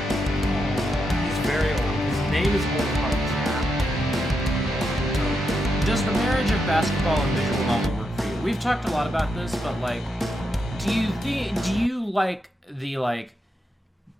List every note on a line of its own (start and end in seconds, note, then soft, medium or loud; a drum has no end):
0.00 1.08 G2 medium
0.00 1.10 D3 loud
0.00 1.10 G3 loud
0.00 1.11 B3 loud
0.00 1.12 D4 loud
0.09 0.22 G1 loud
0.09 0.28 G2 loud
0.09 0.26 D3 loud
0.09 0.27 G3 loud
0.09 snare loud
0.09 crash medium
0.26 0.38 G1 medium
0.26 0.42 G2 medium
0.26 0.43 D3 medium
0.26 0.43 G3 loud
0.26 kick loud
0.43 0.55 G1 loud
0.43 0.59 G2 loud
0.43 0.59 D3 loud
0.43 0.59 G3 medium
0.43 kick loud
0.43 crash medium
0.60 0.73 G1 loud
0.60 0.76 G2 loud
0.60 0.77 D3 loud
0.60 0.77 G3 loud
0.77 1.01 G1 loud
0.77 0.94 G2 loud
0.77 0.93 D3 medium
0.77 0.92 G3 loud
0.77 snare loud
0.77 crash medium
0.93 1.10 G2 medium
0.93 1.10 D3 medium
0.93 1.11 G3 loud
0.93 kick medium
1.10 1.23 E2 loud
1.10 1.28 G2 medium
1.10 1.27 D3 loud
1.10 1.27 G3 loud
1.10 2.45 B3 loud
1.10 2.45 D4 loud
1.10 kick loud
1.10 crash medium
1.28 1.40 G1 medium
1.28 1.43 G2 medium
1.28 1.43 D3 medium
1.28 1.44 G3 loud
1.44 1.57 G1 medium
1.44 1.62 G2 medium
1.44 1.62 D3 loud
1.44 1.61 G3 medium
1.44 snare loud
1.44 crash medium
1.61 1.73 G1 loud
1.61 1.78 G2 medium
1.61 1.78 D3 loud
1.61 1.79 G3 loud
1.61 kick loud
1.78 1.90 G1 loud
1.78 1.96 G2 medium
1.78 1.95 D3 medium
1.78 1.95 G3 loud
1.78 kick loud
1.78 crash medium
1.94 2.07 G1 medium
1.94 2.11 G2 loud
1.94 2.11 D3 loud
1.94 2.12 G3 loud
2.12 2.36 E1 medium
2.12 2.28 G2 medium
2.12 2.28 D3 medium
2.12 2.26 G3 medium
2.12 snare medium
2.28 2.45 G2 medium
2.28 2.43 D3 medium
2.28 2.44 G3 medium
2.28 floor tom loud
2.44 2.69 D2 medium
2.44 2.61 D3 medium
2.44 3.80 F#3 loud
2.44 2.61 A3 medium
2.44 2.60 D4 loud
2.44 kick loud
2.44 crash medium
2.62 2.77 D3 medium
2.62 2.77 A3 medium
2.62 2.78 D4 loud
2.78 2.91 D2 medium
2.78 2.94 D3 medium
2.78 2.94 A3 loud
2.78 2.93 D4 loud
2.78 snare loud
2.78 crash medium
2.94 3.08 D2 medium
2.94 3.11 D3 loud
2.94 3.12 A3 loud
2.94 3.12 D4 loud
2.94 kick loud
3.12 3.25 D2 loud
3.12 3.29 D3 loud
3.12 3.29 A3 medium
3.12 3.28 D4 loud
3.12 kick loud
3.12 crash medium
3.29 3.42 D2 loud
3.29 3.45 D3 medium
3.29 3.45 A3 loud
3.29 3.46 D4 loud
3.46 3.70 D2 loud
3.46 3.62 D3 medium
3.46 3.62 A3 loud
3.46 3.62 D4 loud
3.46 snare loud
3.46 crash medium
3.63 3.79 D3 medium
3.63 3.79 A3 loud
3.63 3.79 D4 medium
3.63 kick medium
3.80 3.92 E1 loud
3.80 3.96 C3 loud
3.80 5.14 E3 medium
3.80 3.97 G3 loud
3.80 3.95 C4 loud
3.80 5.16 E4 loud
3.80 kick loud
3.80 crash medium
3.96 4.09 E1 loud
3.96 4.13 C3 medium
3.96 4.15 G3 medium
3.96 4.14 C4 medium
4.13 4.26 E1 loud
4.13 4.30 C3 loud
4.13 4.30 G3 loud
4.13 4.29 C4 loud
4.13 snare loud
4.13 crash medium
4.30 4.42 E1 loud
4.30 4.46 C3 loud
4.30 4.47 G3 loud
4.30 4.47 C4 loud
4.30 kick loud
4.46 4.59 E1 loud
4.46 4.66 C3 medium
4.46 4.65 G3 loud
4.46 4.64 C4 loud
4.46 kick loud
4.46 crash medium
4.64 4.76 E1 loud
4.64 4.82 C3 medium
4.64 4.83 G3 loud
4.64 4.83 C4 loud
4.81 5.06 F#1 loud
4.81 4.99 C3 medium
4.81 5.00 G3 medium
4.81 4.98 C4 loud
4.81 snare loud
4.81 crash medium
4.98 5.15 C3 medium
4.98 5.17 G3 medium
4.98 5.15 C4 medium
4.98 kick medium
5.15 5.39 G1 loud
5.15 5.35 G2 loud
5.15 5.34 D3 loud
5.15 5.34 G3 loud
5.15 6.50 B3 loud
5.15 6.52 D4 loud
5.15 kick loud
5.15 crash medium
5.34 5.50 G2 medium
5.34 5.50 D3 medium
5.34 5.51 G3 loud
5.48 5.61 G1 loud
5.48 5.67 G2 loud
5.48 5.66 D3 loud
5.48 5.66 G3 loud
5.48 snare loud
5.48 crash medium
5.65 5.77 G1 loud
5.65 5.81 G2 medium
5.65 5.81 D3 loud
5.65 5.82 G3 loud
5.65 kick loud
5.82 5.94 G1 medium
5.82 6.00 G2 medium
5.82 5.99 D3 loud
5.82 5.98 G3 loud
5.82 kick loud
5.82 crash medium
5.98 6.10 G1 loud
5.98 6.16 G2 medium
5.98 6.16 D3 loud
5.98 6.16 G3 loud
6.15 6.39 G1 medium
6.15 6.33 G2 loud
6.15 6.32 D3 loud
6.15 6.32 G3 medium
6.15 snare loud
6.15 crash medium
6.32 6.48 G2 medium
6.32 6.49 D3 medium
6.32 6.49 G3 loud
6.32 kick medium
6.48 6.61 E2 loud
6.48 6.67 G2 medium
6.48 6.66 D3 medium
6.48 6.66 G3 loud
6.48 7.85 B3 loud
6.48 kick loud
6.48 crash medium
6.52 7.85 D4 loud
6.67 6.79 G1 medium
6.67 6.82 G2 medium
6.67 6.83 D3 loud
6.67 6.83 G3 loud
6.82 6.97 G1 medium
6.82 7.01 G2 medium
6.82 7.01 D3 medium
6.82 7.00 G3 loud
6.82 snare loud
6.82 crash medium
7.00 7.12 G1 loud
7.00 7.17 G2 medium
7.00 7.17 D3 loud
7.00 7.17 G3 loud
7.00 kick medium
7.17 7.29 G1 loud
7.17 7.34 G2 medium
7.17 7.34 D3 medium
7.17 7.33 G3 loud
7.17 kick loud
7.17 snare medium
7.34 7.46 G1 medium
7.34 7.51 G2 loud
7.34 7.52 D3 loud
7.34 7.52 G3 loud
7.34 snare medium
7.51 7.74 E1 medium
7.51 7.69 G2 medium
7.51 7.68 D3 loud
7.51 7.68 G3 loud
7.51 snare loud
7.68 7.85 G2 medium
7.68 7.85 D3 medium
7.68 7.85 G3 medium
7.68 snare medium
7.84 8.01 A#1 medium
7.84 kick loud
7.84 crash medium
8.02 8.18 A#1 medium
8.18 8.34 A#1 medium
8.18 snare loud
8.18 crash medium
8.35 8.51 A#1 medium
8.53 8.69 A#1 medium
8.53 crash medium
8.70 8.86 A#1 medium
8.86 9.02 A#1 medium
8.86 snare loud
8.86 crash medium
9.03 9.19 A#1 medium
9.19 9.36 A#1 medium
9.19 kick loud
9.19 crash medium
9.37 9.53 A#1 medium
9.53 9.70 A#1 medium
9.53 snare loud
9.53 crash medium
9.72 9.88 A#1 medium
9.87 10.05 A#1 medium
9.87 crash medium
10.06 10.21 A#1 medium
10.20 10.38 A#1 medium
10.20 snare loud
10.20 crash medium
10.39 10.54 A#1 medium
10.54 10.71 A#1 medium
10.54 kick loud
10.54 crash medium
10.72 10.88 A#1 medium
10.87 11.05 A#1 medium
10.87 snare loud
10.87 crash medium
11.07 11.23 A#1 medium
11.21 11.40 A#1 medium
11.21 crash medium
11.41 11.57 A#1 medium
11.56 11.74 A#1 medium
11.56 snare loud
11.56 crash medium
11.75 11.88 A#1 medium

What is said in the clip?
Aww. He's very old. His name is Old Heart. Yeah. Um, Does the marriage of basketball and visual novel work for you? We've talked a lot about this, but like, do you think? Do you like the like